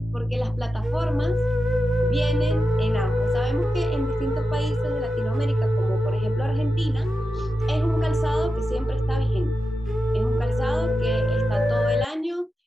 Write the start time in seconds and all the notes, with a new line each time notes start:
Already playing: A1 A2
0.79 A1 A2 B4
2.50 G#4
2.61 A4
3.07 B4
3.62 G#4
3.78 A4
4.76 B4
5.33 A4
7.02 G4
7.59 A4
9.86 A4
10.42 B4
10.99 C5
11.54 D5